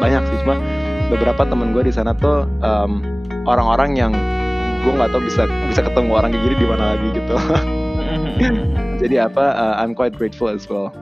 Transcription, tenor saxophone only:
X:1
M:4/4
L:1/16
Q:"Swing 16ths" 1/4=110
K:F#
V:1 name="Tenor saxophone"
C4 D4 C2 B,4 z2 | z12 z2 F2- | F4 G4 F2 D4 C2- | C4 D3 D6- D z2 |
A,2 z12 z2 |]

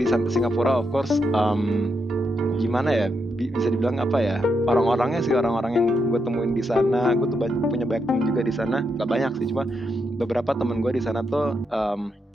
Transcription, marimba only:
X:1
M:4/4
L:1/16
Q:"Swing 16ths" 1/4=103
K:Gdor
V:1 name="Marimba"
[G,,B,DFA]3 [G,,B,DFA] z4 [G,,B,DFA]2 z [G,,B,DFA] z2 [G,,B,DFA]2 | [G,,B,DFA]3 [G,,B,DFA] z4 [G,,B,DFA]2 z [G,,B,DFA] z2 [C,B,DFG]2 | [C,B,DFG]3 [C,B,DFG] z4 [C,B,DFG]2 z [C,B,DFG] z2 [C,B,DFG]2 | [D,A,CFe]3 [D,A,CEF] z4 [D,A,CEF]2 z [D,A,CEF] z2 [D,A,CEF]2 |
[G,,A,B,DF]3 [G,,A,B,DF] z4 [G,,A,B,DF]2 z [G,,A,B,DF] z2 [G,,A,B,DF]2 |]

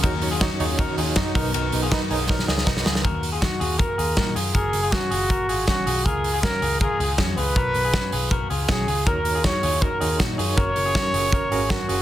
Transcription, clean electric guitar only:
X:1
M:4/4
L:1/16
Q:1/4=160
K:D#m
V:1 name="Clean electric guitar"
[FA]3 [EG] [DF]2 [EG]2 [FA]2 [EG]2 [DF]2 [FA]2 | [FA]3 [EG] [DF]2 [EG]2 [FA]2 [EG]2 [DF]2 [EG]2 | [FA]3 [EG] [DF]2 [EG]2 [FA]2 [EG]2 [DF]2 [EG]2 | [FA]3 [EG] [CF]2 [EG]2 [FA]2 [EG]2 [CF]2 [EG]2 |
[EA]3 [EG] [CF]2 [EG]2 [EA]2 [EG]2 [CF]2 [EG]2 | [FA]3 [EG] [CF]2 [EG]2 [FA]2 [EG]2 [CF]2 [EG]2 | [FA]3 [EG] [DF]2 [EG]2 [FA]2 [EG]2 [DF]2 [EG]2 | [FA]3 [EG] [CF]2 [EG]2 [FA]2 [EG]2 [CF]2 [EG]2 |]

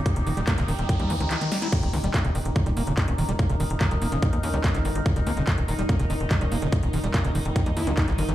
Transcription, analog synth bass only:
X:1
M:4/4
L:1/16
Q:1/4=144
K:Eb
V:1 name="Analog synth bass" clef=bass
z E,,, E,,, E,,, z E,,, E,,, E,,, z E,, E,, _D,, z4 | z E,,, _D,, E,,, z E,,, E,,, E,,, z E,,, E,,, E,,, z E,,, E,,, E,,, | z E,,, E,,, E,,, z E,,, E,,, E,,, z E,, E,, _D,, z G,,, G,,, G,,, | z E,,, _D,, E,,, z E,,, E,,, E,,, z E,,, E,,, E,,, z E,,, E,,, E,,, |
z E,,, E,,, E,,, z E,,, E,,, E,,, z E,, E,, _D,, z G,,, G,,, G,,, |]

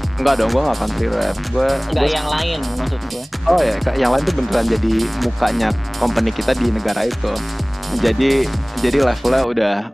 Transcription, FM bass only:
X:1
M:4/4
L:1/16
Q:"Swing 16ths" 1/4=127
K:Gdor
V:1 name="FM bass" clef=bass
G,,,3 A,,,4 A,,,4 G,,, z2 A,,,2 | A,,,3 A,,,4 A,,,3 z2 A,,,2 A,,,2 | G,,,3 A,,,4 A,,,2 C,, A,,,4 A,,, A,,, | A,,,3 A,,,4 A,,,3 z2 A,,,2 A,,,2 |
G,,,3 A,,,4 A,,,4 G,,, z2 A,,,2 |]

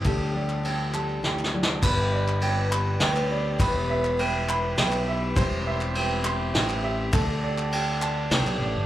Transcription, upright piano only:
X:1
M:3/4
L:1/8
Q:1/4=102
K:G
V:1 name="Upright piano"
A d g a g d | B d g b g d | B e g b g e | c e g c' g e |
A d g a g d |]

